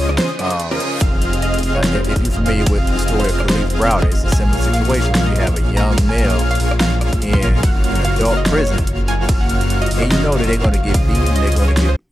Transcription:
Already playing: detuned saw bass C#2, supersaw synth C#4 F4 G#4 C5 D#5, synth pluck C#5, digital synth lead D#6
0.09 cross-stick
0.18 synth pluck C5, snare, closed hi-hat, reverse cymbal
0.39 cross-stick, closed hi-hat
0.50 closed hi-hat
0.60 closed hi-hat
0.71 supersaw synth C#4 F4 G#4 C5 D#5, synth pluck A#4, digital synth lead D#6
0.80 closed hi-hat
1.01 detuned saw bass F1, supersaw synth C4 G#4 D#5, synth pluck F5, digital synth lead F6, kick, closed hi-hat, ride
1.22 closed hi-hat
1.33 closed hi-hat
1.42 synth pluck D#5, closed hi-hat
1.54 closed hi-hat
1.59 closed hi-hat
1.63 detuned saw bass F1, supersaw synth C4 F4 G#4 D#5 F5, digital synth lead F6, open hi-hat
1.75 synth pluck C#5
1.84 snare, closed hi-hat
1.95 synth pluck C5
2.04 closed hi-hat
2.16 detuned saw bass F1, supersaw synth C4 F4 G#4 D#5 F5, digital synth lead F6, kick, closed hi-hat
2.25 closed hi-hat
2.46 synth pluck F5, closed hi-hat
2.66 detuned saw bass F1, digital synth lead F6, kick, closed hi-hat, ride
2.78 synth pluck F5
2.87 closed hi-hat
2.99 closed hi-hat
3.08 closed hi-hat
3.19 synth pluck C5, closed hi-hat
3.24 closed hi-hat
3.28 detuned saw bass F1, supersaw synth C4 F4 G#4 D#5 F5, digital synth lead F6, open hi-hat
3.40 cross-stick
3.49 synth pluck C5, snare, closed hi-hat
3.70 closed hi-hat
3.81 detuned saw bass F1, supersaw synth C4 F4 G#4 D#5 F5, digital synth lead F6, closed hi-hat
3.91 closed hi-hat
4.02 synth pluck D#5, kick
4.12 closed hi-hat
4.32 detuned saw bass A#1, supersaw synth A#3 F4 G#4 C#5, synth pluck G#5, digital synth lead F6, kick, closed hi-hat, ride
4.53 closed hi-hat
4.64 closed hi-hat
4.73 synth pluck F5, closed hi-hat
4.85 closed hi-hat
4.90 closed hi-hat
4.94 detuned saw bass A#1, supersaw synth A#3 F4 G#4 C#5 F5, digital synth lead F6, open hi-hat
5.06 synth pluck F5
5.15 snare, closed hi-hat
5.26 synth pluck D#5
5.36 closed hi-hat
5.47 detuned saw bass A#1, supersaw synth A#3 C#5, digital synth lead F6, kick, closed hi-hat
5.56 closed hi-hat
5.77 synth pluck A#5, closed hi-hat
5.98 detuned saw bass A#1, supersaw synth C#5, digital synth lead F6, kick, closed hi-hat, ride
6.09 synth pluck G#5
6.18 closed hi-hat
6.30 closed hi-hat
6.39 closed hi-hat
6.51 synth pluck F5, closed hi-hat
6.55 closed hi-hat
6.60 detuned saw bass A#1, supersaw synth A#3 F4 G#4 C#5 F5, digital synth lead F6, open hi-hat
6.71 cross-stick
6.80 synth pluck F5, snare, closed hi-hat
7.01 cross-stick, closed hi-hat
7.12 detuned saw bass A#1, supersaw synth A#3 F4 C#5 F5, digital synth lead F6, kick, closed hi-hat
7.22 closed hi-hat
7.33 synth pluck C6, kick
7.42 closed hi-hat
7.63 detuned saw bass F#1, supersaw synth F4 F#4 C#5 F5, synth pluck F#5, digital synth lead F6, kick, closed hi-hat, ride
7.84 closed hi-hat
7.95 closed hi-hat
8.05 synth pluck F5, closed hi-hat
8.16 closed hi-hat
8.21 closed hi-hat
8.25 detuned saw bass F#1, supersaw synth A#3 F4 F#4 C#5 F5, digital synth lead F6, open hi-hat
8.37 synth pluck D#5
8.46 snare, closed hi-hat
8.58 synth pluck C#5
8.67 closed hi-hat
8.78 detuned saw bass F#1, kick, closed hi-hat
8.87 closed hi-hat
9.08 synth pluck G#5, closed hi-hat
9.29 detuned saw bass F#1, supersaw synth A#3 F4 F#4 C#5 F5, digital synth lead F6, kick, closed hi-hat, ride
9.41 synth pluck F#5
9.49 closed hi-hat
9.61 closed hi-hat
9.70 closed hi-hat
9.82 synth pluck D#5, closed hi-hat
9.86 closed hi-hat
9.91 detuned saw bass F#1, supersaw synth A#3 F4 F#4 C#5 F5, digital synth lead F6, open hi-hat
10.02 cross-stick
10.12 synth pluck D#5, snare, closed hi-hat
10.32 closed hi-hat
10.44 detuned saw bass F#1, supersaw synth A#3 F4 F#4 C#5 F5, digital synth lead F6, closed hi-hat
10.53 closed hi-hat
10.64 synth pluck F5, kick
10.74 closed hi-hat
10.94 detuned saw bass C#2, supersaw synth F4 G#4 C5 D#5, synth pluck F5, digital synth lead D#6, kick, closed hi-hat, ride
11.15 closed hi-hat
11.26 closed hi-hat
11.36 synth pluck D#5, closed hi-hat
11.47 closed hi-hat
11.52 closed hi-hat
11.56 detuned saw bass C#2, supersaw synth C#4 F4 G#4 C5 D#5, digital synth lead D#6, open hi-hat
11.68 synth pluck C#5
11.77 snare, closed hi-hat
11.89 synth pluck C5

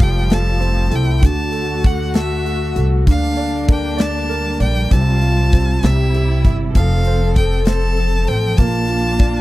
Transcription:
Already playing: upright bass F1, grand piano F3 A4, string section F3 G3 A3, french horn section F4
0.00 grand piano G4, violin G5, kick, closed hi-hat
0.30 grand piano A4, snare, closed hi-hat
0.34 violin A5
0.60 grand piano C4, closed hi-hat
0.90 upright bass C2, french horn section E4, grand piano A4, closed hi-hat
0.95 violin G5
1.21 upright bass D2, grand piano D3, string section D3 F#4, french horn section F#4, violin A5, kick, closed hi-hat
1.52 grand piano A4, closed hi-hat
1.84 grand piano F#4, violin F#5, kick, closed hi-hat
2.14 grand piano A4, violin E5, snare, closed hi-hat
2.46 grand piano F#4, closed hi-hat
2.76 upright bass C2, grand piano A4, closed hi-hat
3.06 upright bass D2, grand piano D3, string section G3 A#3 D4, french horn section D4, violin F5, kick, closed hi-hat
3.36 grand piano D5, closed hi-hat
3.68 grand piano A#4, violin G5, kick, closed hi-hat
3.97 grand piano D5, snare, closed hi-hat
4.02 violin A5
4.29 grand piano A#4, closed hi-hat
4.60 upright bass A#1, grand piano D5, violin G5, closed hi-hat
4.90 upright bass C2, string section C3 F4, grand piano C3, french horn section F4, violin A5, kick, closed hi-hat
5.21 grand piano F4, closed hi-hat
5.53 grand piano C4, kick, closed hi-hat
5.80 upright bass C2, string section C3 E4, grand piano C3, french horn section G4, violin E5, closed hi-hat
5.84 snare
6.14 grand piano G4, closed hi-hat
6.45 upright bass G1, grand piano E4, kick, closed hi-hat
6.73 upright bass F1, string section F3 C4 A4, grand piano F3, french horn section A4, violin F5, kick, closed hi-hat
7.05 grand piano C5, closed hi-hat
7.36 grand piano A4, violin G5, kick, closed hi-hat
7.65 grand piano C5, violin A5, snare, closed hi-hat
7.97 grand piano A4, closed hi-hat
8.27 upright bass A1, grand piano C5, violin G5, closed hi-hat
8.57 upright bass A#1, string section A#3 D4, grand piano A#3, french horn section F4, violin A5, kick, closed hi-hat
8.88 grand piano F4, closed hi-hat
9.19 grand piano D5, kick, closed hi-hat

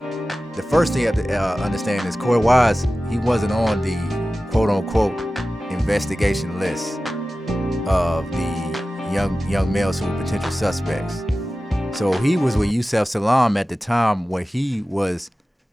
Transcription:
Already playing: fm electric piano D#3 A#3 C4 G4 D5, analog synth pad D#3 C5 D5 A#5, clean electric guitar D4 D#4 A#4
0.11 closed hi-hat
0.31 clap, closed hi-hat
0.54 closed hi-hat
0.71 fretless electric bass A#1, fm electric piano F3 A#3 C4 D4 G4, clean electric guitar C4 D4 G4, analog synth pad G4 D5, closed hi-hat
0.96 closed hi-hat
1.14 fretless electric bass F1, kick, closed hi-hat
1.57 fretless electric bass A#1, clean electric guitar C4 D4 G4, closed hi-hat
1.80 closed hi-hat
1.99 clap, closed hi-hat
2.22 clean electric guitar C4 D4 G4
2.42 fretless electric bass F1, closed hi-hat
2.64 muted clean electric guitar stroke, closed hi-hat
2.83 fm electric piano F3 A3 C4 D#4 G4, analog synth pad D#5 F5 A5, kick, closed hi-hat
3.26 clean electric guitar A3 D#4 G4, closed hi-hat
3.49 closed hi-hat
3.68 clap, closed hi-hat
3.92 closed hi-hat
4.10 fretless electric bass A1, clean electric guitar A3 D#4 G4, closed hi-hat
4.33 closed hi-hat
4.52 fm electric piano F3 A#3 C4 D4 G4, analog synth pad G4 C5 D5 A#5, muted clean electric guitar stroke, kick, closed hi-hat
4.95 clean electric guitar C4 D4 G4, kick, closed hi-hat
5.18 muted fretless electric bass stroke, clap, closed hi-hat
5.37 fretless electric bass A#1, clap, closed hi-hat
5.60 clean electric guitar C4 D4 G4
5.79 fretless electric bass D2, kick, closed hi-hat
6.02 muted clean electric guitar stroke, closed hi-hat
6.20 fretless electric bass C2, fm electric piano D#3 A#3 C4 G4 D5, analog synth pad D#3, kick, closed hi-hat
6.63 clean electric guitar D4 D#4 A#4, closed hi-hat
6.87 closed hi-hat
7.06 clap, closed hi-hat
7.29 closed hi-hat
7.47 fretless electric bass A#1, fm electric piano F3 A#3 C4 D4 G4, clean electric guitar C4 D4 G4, analog synth pad G4 A#5, closed hi-hat
7.72 closed hi-hat
7.91 fretless electric bass F1, kick, closed hi-hat
8.32 fretless electric bass A#1, clean electric guitar C4 D4 G4, closed hi-hat
8.56 closed hi-hat
8.75 clap, closed hi-hat
8.98 clean electric guitar C4 D4 G4
9.18 fretless electric bass F1, closed hi-hat
9.40 muted clean electric guitar stroke, closed hi-hat
9.58 fm electric piano F3 A3 C4 D#4 G4, analog synth pad G4 D#5 F5 A5, kick, closed hi-hat
10.01 clean electric guitar A3 D#4 G4, closed hi-hat
10.26 closed hi-hat
10.44 clap, closed hi-hat
10.68 closed hi-hat
10.86 fretless electric bass A1, clean electric guitar A3 D#4 F4, closed hi-hat
11.10 closed hi-hat
11.28 fm electric piano F3 A#3 C4 D4 G4, analog synth pad G4 C5 D5 A#5, muted clean electric guitar stroke, kick, closed hi-hat
11.70 fretless electric bass A#1, clean electric guitar C4 D4 G4, kick, closed hi-hat
11.94 clap, closed hi-hat
12.14 clap, closed hi-hat
12.36 clean electric guitar C4 D4 G4, closed hi-hat
12.55 fretless electric bass F1, kick, closed hi-hat

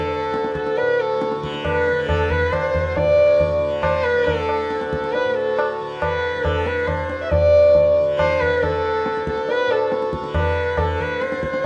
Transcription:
Already playing: tanpura D2 A2 D3, sarangi A4
0.25 tanpura D2
0.34 tabla te
0.44 tabla te
0.55 sarangi A4, tabla ke
0.66 tabla te
0.77 sarangi B4, tabla tin
0.81 tanpura A2
1.00 sarangi A4
1.21 tabla te
1.32 tabla te
1.36 tanpura D3
1.44 tabla ke
1.54 tabla te
1.65 sarangi B4, tabla na, tabla ge
1.87 tabla te
1.92 tanpura D3
2.09 sarangi A4, tabla na, tabla ge
2.30 sarangi B4, tabla ge
2.47 tanpura D2
2.52 sarangi C5, tabla na, tabla ge
2.75 tabla ge
2.96 sarangi D5, tabla tin, tabla ge
3.03 tanpura A2
3.40 tabla tin, tabla ge
3.59 tanpura D3
3.83 sarangi C5, tabla na, tabla ge
4.03 sarangi B4
4.14 tanpura D3
4.24 sarangi A4, tabla tin, tabla ge
4.49 tabla na
4.69 tanpura D2, tabla te
4.81 tabla te
4.89 sarangi A4, tabla ke
5.04 tabla te
5.11 sarangi B4, tabla tin
5.25 tanpura A2
5.29 sarangi B4
5.34 sarangi A4
5.59 tabla na
5.80 tanpura D3
6.00 sarangi B4, tabla na, tabla ge
6.35 tanpura D3
6.44 sarangi A4, tabla na, tabla ge
6.66 sarangi B4, tabla te
6.87 tanpura D2, sarangi C5, tabla na, tabla ge
7.10 tabla te
7.23 sarangi E5
7.31 sarangi D5, tabla tin, tabla ge
7.46 tanpura A2
7.75 tabla tin, tabla ge
8.01 tanpura D3
8.19 sarangi C5, tabla na, tabla ge
8.40 sarangi B4, tabla ge
8.57 tanpura D3
8.63 sarangi A4, tabla tin, tabla ge
9.06 tabla te
9.12 tanpura D2
9.17 tabla te
9.27 sarangi A4, tabla ke
9.38 tabla te
9.49 sarangi B4, tabla tin
9.67 tanpura A2, tabla na
9.71 sarangi A4
9.92 tabla te
10.02 tabla te
10.13 tabla ke
10.21 tanpura D3, tabla te
10.34 sarangi B4, tabla na, tabla ge
10.77 tanpura D3, sarangi A4, tabla na, tabla ge
11.00 sarangi B4, tabla ge
11.21 sarangi C5, tabla te
11.31 tanpura D2, tabla te
11.43 tabla ke
11.54 tabla te

